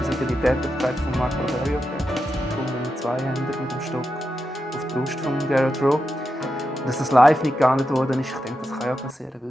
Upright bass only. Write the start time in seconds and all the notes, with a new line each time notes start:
Already playing: D2
0.46 D2
0.97 D2
1.14 D2
1.31 D2
1.99 F#2
2.34 A1
2.43 A1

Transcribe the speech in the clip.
Es hat ja die Tätigkeit von Mark Barberio gegeben, der hat geschwungene Zweihänder mit dem Stock auf die Brust von Garrett Rowe. Und dass das live nicht geahndet worden ist, ich denke, das kann ja passieren, weil